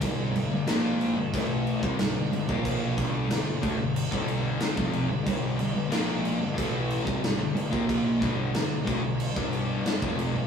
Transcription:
<<
  \new Staff \with { instrumentName = "Distorted electric guitar" } { \clef bass \time 4/4 \key g \dorian \tempo 4 = 92 <g, d g>8 <g, d>16 <g, d>16 <bes, f bes>8. <g, d>16 <a, e a>8. <c g>16 <g, d>16 <g, d>16 <g, d>16 <bes, f bes>16~ | <bes, f bes>8 <g, d g>8 <g, d>8 <d a>16 <g, d>8 <g, d g>4 <f, c f>8 <g, d>16 | <g, d g>8 <g, d>16 <g, d>16 <bes, f bes>8. <g, d>16 <a, e a>8. <c g>16 <g, d>16 <g, d>16 <g, d>16 <bes, f bes>16~ | <bes, f bes>8 <g, d g>8 <g, d>8 <d a>16 <g, d>8 <g, d g>4 <f, c f>8 <g, d>16 | }
  \new Staff \with { instrumentName = "Distorted electric guitar" } { \clef bass \time 4/4 \key g \dorian <g, d g>8 <g, d>16 <g, d>16 <bes, f bes>8. <g, d>16 <a, e a>8. <c g>16 <g, d>16 <g, d>16 <g, d>16 <bes, f bes>16~ | <bes, f bes>8 <g, d g>8 <g, d>8 <d a>16 <g, d>8 <g, d g>4 <f, c f>8 <g, d>16 | <g, d g>8 <g, d>16 <g, d>16 <bes, f bes>8. <g, d>16 <a, e a>8. <c g>16 <g, d>16 <g, d>16 <g, d>16 <bes, f bes>16~ | <bes, f bes>8 <g, d g>8 <g, d>8 <d a>16 <g, d>8 <g, d g>4 <f, c f>8 <g, d>16 | }
  \new Staff \with { instrumentName = "Picked electric bass" } { \clef bass \time 4/4 \key g \dorian g,,8 g,,16 g,,16 bes,,8. g,,16 a,,8. c,16 g,,16 g,,16 g,,16 bes,,16~ | bes,,8 g,,8 g,,8 d,16 g,,8 g,,4 f,,8 g,,16 | g,,8 g,,16 g,,16 bes,,8. g,,16 a,,8. c,16 g,,16 g,,16 g,,16 bes,,16~ | bes,,8 g,,8 g,,8 d,16 g,,8 g,,4 f,,8 g,,16 | }
  \new DrumStaff \with { instrumentName = "Drums" } \drummode { \time 4/4 <cymc bd>8 cymc8 <cymc sn>8 cymc8 <cymc bd>8 cymc16 bd16 <cymc sn>8 cymc16 bd16 | <cymc bd>8 <cymc bd>8 <cymc sn>8 <cymc bd>8 cymc16 bd16 cymc8 <cymc sn>16 bd16 cymc8 | <cymc bd>8 cymc8 <cymc sn>8 cymc8 <cymc bd>8 cymc16 bd16 <cymc sn>8 cymc16 bd16 | <cymc bd>8 <cymc bd>8 <cymc sn>8 <cymc bd>8 cymc16 bd16 cymc8 <cymc sn>16 bd16 cymc8 | }
>>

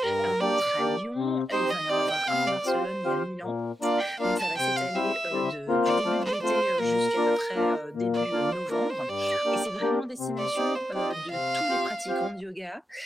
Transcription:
<<
  \new Staff \with { instrumentName = "Violin" } { \time 3/4 \key bes \major \tempo 4 = 159 bes'4 d''4. r8 | r4 c''8 ees''8 d''8 g''8 | f''8 d''8 c''4. r8 | r4 d''8 g''8 f''8 a''8 |
g''8 f''8 e''4. r8 | r8 d''4 c''16 d''16 c''4 | bes'2~ bes'8 r8 | r8 d''4 c''8 bes'8 c''8 |
d''2 r4 | r8 d''4 c''8 d''8 ees''8 | f''2~ f''8 r8 | }
  \new Staff \with { instrumentName = "Accordion" } { \time 3/4 \key bes \major g,4 <bes d' g'>8 r8 <bes d' g'>8 r8 | c4 <c' ees' g'>8 r8 <c' ees' g'>8 r8 | c4 <c' f' g'>8 r8 <c' f' g'>8 r8 | bes,4 <bes d' f'>8 r8 <bes d' f'>8 r8 |
c4 <g c' e'>8 r8 <g c' e'>8 r8 | <bes c' f'>4 <a c' f'>8 r8 <a c' f'>8 r8 | bes,4 <bes d' f'>8 r8 <bes d' f'>8 r8 | bes,4 <bes d' f'>8 r8 <bes d' f'>8 r8 |
g,4 <bes d' g'>8 r8 <bes d' g'>8 r8 | c4 <c' ees' g'>8 r8 <c' ees' g'>8 r8 | c4 <c' f' g'>8 r8 <c' f' g'>8 r8 | }
>>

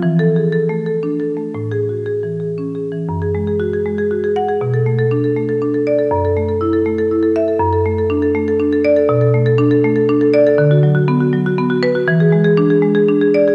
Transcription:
\new Staff \with { instrumentName = "Marimba" } { \time 3/4 \key a \major \tempo 4 = 120 << { \tuplet 3/2 { r8 a'4 } r2 | \tuplet 3/2 { r8 gis'4 } r2 | \key fis \minor r2 r8 fis''8 | r2 r8 d''8 |
r2 r8 e''8 | r2 r8 d''8 | \key d \lydian r2 r8 d''8 | r2 r8 b'8 |
r2 r8 d''8 | } \\ { \tuplet 3/2 { e4 gis'8 a'8 a8 a'8 d'8 a'8 a8 } | \tuplet 3/2 { a,4 fis'8 gis'8 e8 gis'8 cis'8 gis'8 e8 } | fis,16 gis'16 gis16 gis'16 fis'16 gis'16 gis16 gis'16 fis'16 gis'8 gis'16 | b,16 a'16 a16 a'16 d'16 a'16 a16 a'16 d'16 a'8 a'16 |
fis,16 a'16 a16 a'16 e'16 a'16 a16 a'16 e'16 a'8 a'16 | fis,16 a'16 a16 a'16 d'16 a'16 a16 a'16 d'16 a'8 a'16 | b,16 a'16 a16 a'16 d'16 a'16 a16 a'16 d'16 a'8 a'16 | d16 fis'16 fis16 fis'16 b16 fis'16 fis16 fis'16 b16 fis'8 fis'16 |
e16 gis'16 gis16 gis'16 d'16 gis'16 gis16 gis'16 d'16 gis'8 gis'16 | } >> }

